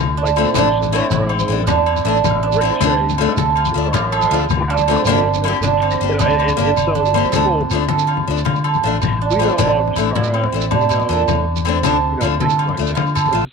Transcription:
Already playing: C4 D4 F4 A4
0.00 D2
0.17 D4
0.26 shekere
0.36 F3 A3 C4 D4, low agogo
0.45 shekere
0.54 A1 E3 A3 D4, high conga, low conga, low agogo, shekere
0.74 low conga
0.82 low conga, shekere
0.92 E3 A3 D4 E4, low agogo
1.10 A1 E4, high conga, low conga, shekere
1.29 C4, low agogo
1.39 low conga, shekere
1.48 A1 E3 A3 D4
1.59 low conga
1.67 E2 D4, high conga, low conga, low agogo, shekere
1.86 E4, low agogo
1.96 low conga, shekere
2.05 A1 E3 A3 D4, shekere
2.16 shekere
2.24 A1, high conga, low conga, low agogo, shekere
2.43 D4
2.52 low conga, shekere
2.61 E3 A3 C4, low agogo
2.65 D4
2.80 D2 F3 A3 D4 A4, high conga, low conga, low agogo, shekere
3.00 low conga
3.09 low conga, shekere
3.18 F3 A3 D4 F4, low agogo
3.37 D2 A4, high conga, low conga, shekere
3.56 F4, low agogo
3.65 low conga, shekere
3.74 D2 F3 A3 D4
3.85 low conga
3.93 A1 F4, high conga, low conga, low agogo, shekere
4.12 A4, low agogo
4.21 low conga, shekere
4.30 D2 F3 A3 D4 F4, shekere
4.40 shekere
4.49 D2, high conga, low conga, low agogo, shekere
4.70 D4
4.77 low conga, shekere
4.88 F3 A3 C4 D4, low agogo
4.97 shekere
5.05 G1 A#3 D4, high conga, low conga, low agogo, shekere
5.09 G4
5.27 low conga
5.34 low conga, shekere
5.44 A#3 D4 E4 G4, low agogo
5.62 G1 D4, high conga, low conga, shekere
5.82 C4, low agogo
5.91 low conga, shekere
6.01 G1 A#3 D4 G4, low conga, shekere
6.19 D2 D4, high conga, low conga, low agogo, shekere
6.29 low conga, shekere
6.39 low conga, low agogo, shekere
6.48 low conga, shekere
6.57 G1 A#3 D4 G4, high conga, shekere
6.77 G1, high conga, low agogo, shekere
6.95 D4, low conga, shekere
7.05 shekere
7.14 A#3 C4 D4 G4, low conga, low agogo
7.25 shekere
7.32 D2 F3 A3 D4 A4, high conga, low conga, low agogo, shekere
7.61 low conga
7.70 D2 F3 A3, low conga, low agogo, shekere
7.75 D4
7.88 D3 A4, high conga, low conga
7.99 shekere
8.07 F4, low agogo
8.17 low conga
8.27 D2 F3 A3 D4
8.37 shekere
8.45 D3 F4, high conga, low conga, low agogo
8.55 shekere
8.64 A4, low conga, low agogo
8.74 low conga, shekere
8.83 A1 F3 A3 D4 F4
9.02 A1, high conga, low conga, low agogo, shekere
9.13 low conga
9.22 D4
9.31 low conga, shekere
9.39 F3 A3 C4 D4, low agogo
9.49 low conga, shekere
9.58 A1 E3 A3 D4, high conga, low conga, low agogo, shekere
9.87 low conga
9.96 A1 E3 A3 D4 E4, low agogo, shekere
10.15 A2 E4, high conga, low conga
10.24 shekere
10.34 C4, low agogo
10.44 low conga
10.52 A1 E3 A3 D4
10.61 shekere
10.71 A2 D4, high conga, low conga, low agogo
10.81 shekere
10.89 E4, low conga, low agogo, shekere
11.00 low conga, shekere
11.09 E2 E3 A3 D4
11.28 E2, high conga, low conga, low agogo, shekere
11.56 low conga, shekere
11.65 E3 A3 C4 D4, low agogo
11.75 shekere
11.83 D2 F3 A3 D4 A4, high conga, low conga, low agogo, shekere
12.21 D2 F3 A3 D4 F4, low agogo, shekere
12.40 D3 A4, high conga, low conga
12.49 shekere
12.59 F4, low agogo
12.69 low conga
12.77 D2 F3 A3 D4
12.87 shekere
12.95 D3 F4, high conga, low conga, low agogo
13.06 shekere
13.15 A4, low conga, low agogo, shekere
13.26 low conga
13.33 A1 F3 A3 F4

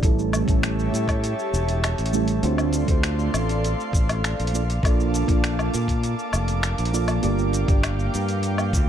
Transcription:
0.03 A1 G3 A3 C#4 E4 G4 A4 C#5 E5 A5, kick, closed hi-hat, shaker
0.19 shaker
0.33 closed hi-hat, low woodblock, shaker
0.45 A1 G3 A3 C#4 E4, kick, closed hi-hat, shaker
0.50 A4
0.63 finger snap, closed hi-hat, shaker
0.79 shaker
0.93 A2, closed hi-hat, shaker
1.08 kick, closed hi-hat, low woodblock, shaker
1.24 closed hi-hat, shaker
1.39 shaker
1.53 E1, shaker
1.69 closed hi-hat, shaker
1.84 finger snap, closed hi-hat, low woodblock, shaker
1.98 A1, closed hi-hat, shaker
2.06 closed hi-hat
2.13 G3 A3 C#4 E4 A4, shaker
2.28 closed hi-hat, shaker
2.43 D2 A3 C4 D4 F4 A4 C5 D5 F5 C6, closed hi-hat, shaker
2.58 low woodblock, shaker
2.73 closed hi-hat, shaker
2.86 D2 A3 C4 D4, kick, closed hi-hat, shaker
2.90 F4 C5
3.03 finger snap, closed hi-hat, shaker
3.19 shaker
3.34 A1, closed hi-hat, low woodblock, shaker
3.49 closed hi-hat, shaker
3.64 closed hi-hat, shaker
3.80 shaker
3.93 A1, kick, shaker
4.09 closed hi-hat, low woodblock, shaker
4.24 finger snap, closed hi-hat, shaker
4.40 A#1, closed hi-hat, shaker
4.47 closed hi-hat
4.53 A#3 D4 F4 A4 D5 A5 D6, shaker
4.70 closed hi-hat, shaker
4.83 A#1 A#3 D4 F4 A4 D5, kick, closed hi-hat, low woodblock, shaker
5.00 shaker
5.14 closed hi-hat, shaker
5.27 A#1 A#3 D4 F4 A4, kick, closed hi-hat, shaker
5.32 D5
5.44 finger snap, closed hi-hat, shaker
5.59 low woodblock, shaker
5.74 A#2, closed hi-hat, shaker
5.88 kick, closed hi-hat, shaker
6.03 closed hi-hat, shaker
6.19 shaker
6.33 F1, low woodblock, shaker
6.48 closed hi-hat, shaker
6.63 finger snap, closed hi-hat, shaker
6.78 A#1, closed hi-hat, shaker
6.85 closed hi-hat
6.92 A#3 D4 F4 A4 D5, shaker
7.08 closed hi-hat, low woodblock, shaker
7.22 G1 A#3 D4 F4 G4 D5 F5 G5, closed hi-hat, shaker
7.39 shaker
7.53 closed hi-hat, shaker
7.65 G1 A#3 D4 F4 G4, kick, closed hi-hat, shaker
7.70 D5
7.83 finger snap, closed hi-hat, low woodblock, shaker
7.99 shaker
8.14 G2, closed hi-hat, shaker
8.29 closed hi-hat, shaker
8.43 closed hi-hat, shaker
8.58 low woodblock, shaker
8.73 D2, kick, closed hi-hat, shaker

